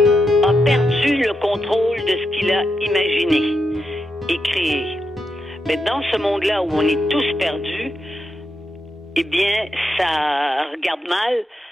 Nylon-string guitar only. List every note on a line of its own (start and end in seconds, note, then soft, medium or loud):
0.00 1.09 E2 medium
0.00 0.88 E3 medium
0.00 0.26 G#4 medium
0.05 0.67 B3 medium
0.27 1.07 G#4 medium
0.47 0.90 B2 medium
0.68 3.30 B3 medium
0.89 1.05 E3 medium
1.11 3.74 E2 medium
1.54 2.41 G#3 soft
1.98 2.85 G#4 soft
2.42 4.21 G#3 soft
2.86 4.69 G#4 soft
3.30 3.78 D#4 medium
3.75 6.67 E2 medium
4.22 5.16 B3 soft
4.69 5.65 F#4 soft
5.17 6.63 B3 soft
5.66 6.76 E4 soft
6.17 6.63 D#4 soft
6.68 10.18 E2 soft
6.68 10.20 E3 soft
6.73 10.23 G#3 soft
6.73 10.24 D#4 soft
6.73 10.26 G#4 soft